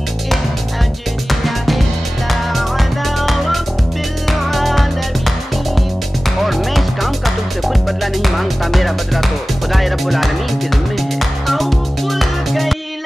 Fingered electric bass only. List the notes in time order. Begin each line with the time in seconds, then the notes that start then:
0.07 A1
0.32 D2
0.57 A1
0.81 D2
1.06 A1
1.31 D2
1.56 A1
1.68 A1
1.81 E2
2.05 E1
2.30 E2
2.55 E1
2.80 E2
3.05 E1
3.29 E2
3.54 E1
3.66 E1
3.79 E2
4.04 E1
4.28 E2
4.53 E1
4.78 E2
5.03 E1
5.27 E2
5.52 E1
5.65 E1
5.77 F#2
6.02 F#1
6.27 F#2
6.52 F#1
6.77 F#2
7.01 F#1
7.26 F#2
7.51 F#1
7.63 F#1
7.75 F#2
8.00 F#1
8.25 F#2
8.50 F#1
8.75 F#2
9.00 F#1
9.24 F#2
9.49 F#1
9.62 F#1
9.75 C#2
9.99 C#3
10.24 C#2
10.48 C#3
10.73 C#2
10.98 C#3
11.23 C#2
11.48 C#3
11.60 C#3
11.73 C#2
11.97 C#3
12.21 C#2
12.47 C#3